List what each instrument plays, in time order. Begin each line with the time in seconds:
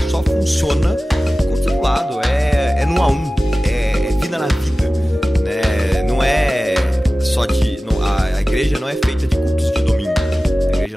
Already playing: analog synth bass C#2, marimba D#4 F#4
0.00 marimba G#4 C5
0.13 shaker
0.26 analog synth bass D#2, marimba D#4 F#4 A#4 C#5, soft synth lead C#5, kick, shaker
0.41 shaker
0.54 soft synth lead C#5, shaker
0.70 analog synth bass C#2, marimba D#4 F#4 A#4 C#5, cross-stick, shaker
0.82 soft synth lead C#5, kick, shaker
0.98 soft synth lead D#5, shaker
1.11 analog synth bass D#2, marimba D#4 F#4 A#4 C#5, kick, clap, open hi-hat, shaker
1.26 cross-stick, shaker
1.39 analog synth bass F#1, marimba C#4 F#4 A#4 C#5, soft synth lead C#5, kick, hi-hat pedal, shaker
1.55 shaker
1.67 marimba C#4 F#4 A#4 C#5, soft synth lead F5, cross-stick, shaker
1.83 analog synth bass G#1, shaker
1.96 cross-stick, shaker
2.11 soft synth lead F#5, shaker
2.24 analog synth bass C2, clap
2.39 shaker
2.52 analog synth bass C#2, marimba C#4 F4 G#4 C5, soft synth lead F5, kick, shaker
2.67 shaker
2.81 soft synth lead G#5, shaker
2.96 analog synth bass C2, marimba C#4 F4 G#4 C5, cross-stick, shaker
3.09 kick, shaker
3.24 shaker
3.37 analog synth bass G#1, marimba D#4 F#4 G#4 C5, kick, open hi-hat, shaker
3.52 cross-stick, shaker
3.65 analog synth bass F#1, kick, hi-hat pedal, shaker
3.81 shaker
3.94 marimba D#4 F#4 G#4 C5, cross-stick, shaker
4.09 analog synth bass G#1, shaker
4.22 cross-stick, shaker
4.37 marimba D#4 F#4 G#4 C5, shaker
4.50 analog synth bass C#2, kick, clap, open hi-hat, shaker
4.66 shaker
4.79 analog synth bass D#2, marimba D#4 F#4 A#4 C#5, kick, hi-hat pedal, shaker
4.94 shaker
5.08 soft synth lead A#4
5.22 analog synth bass C#2, marimba D#4 F#4 A#4 C#5, cross-stick, shaker
5.35 kick, shaker
5.51 shaker
5.63 analog synth bass D#2, marimba D#4 F#4 A#4 C#5, kick, clap, open hi-hat, shaker
5.79 cross-stick, shaker
5.92 analog synth bass F#1, marimba C#4 F#4 A#4 C#5, soft synth lead F#5, kick, hi-hat pedal, shaker
6.08 soft synth lead F5, shaker
6.20 marimba C#4 F#4 A#4 C#5, cross-stick, shaker
6.36 analog synth bass G#1, shaker
6.49 soft synth lead D#5, cross-stick, shaker
6.64 marimba C#4 F#4 A#4 C#5, soft synth lead C#5, shaker
6.77 analog synth bass C2, soft synth lead C5, clap, shaker
6.92 shaker
7.05 analog synth bass C#2, marimba C#4 F4 G#4 C5, kick, shaker
7.20 shaker
7.49 analog synth bass C2, marimba C#4 F4 G#4 C5, cross-stick, shaker
7.62 kick, shaker
7.77 shaker
7.90 analog synth bass G#1, marimba D#4 F#4 G#4 C5, kick, open hi-hat, shaker
8.05 cross-stick, shaker
8.18 analog synth bass F#1, kick, hi-hat pedal, shaker
8.34 shaker
8.47 marimba D#4 F#4 G#4 C5, cross-stick, shaker
8.62 analog synth bass G#1, shaker
8.75 cross-stick, shaker
8.90 marimba D#4 F#4 G#4 C5, shaker
9.03 analog synth bass C#2, kick, clap, shaker
9.19 shaker
9.32 analog synth bass D#2, marimba D#4 F#4 A#4 C#5, soft synth lead C#5, kick, shaker
9.47 shaker
9.60 soft synth lead C#5, shaker
9.75 analog synth bass C#2, marimba D#4 F#4 A#4 C#5, cross-stick, shaker
9.88 soft synth lead C#5, kick, shaker
10.04 soft synth lead D#5, shaker
10.16 analog synth bass D#2, marimba D#4 F#4 A#4 C#5, kick, clap, open hi-hat, shaker
10.32 cross-stick, shaker
10.45 analog synth bass F#1, marimba C#4 F#4 A#4 C#5, soft synth lead C#5, kick, hi-hat pedal, shaker
10.61 shaker
10.73 marimba C#4 F#4 A#4 C#5, soft synth lead D#5, cross-stick, shaker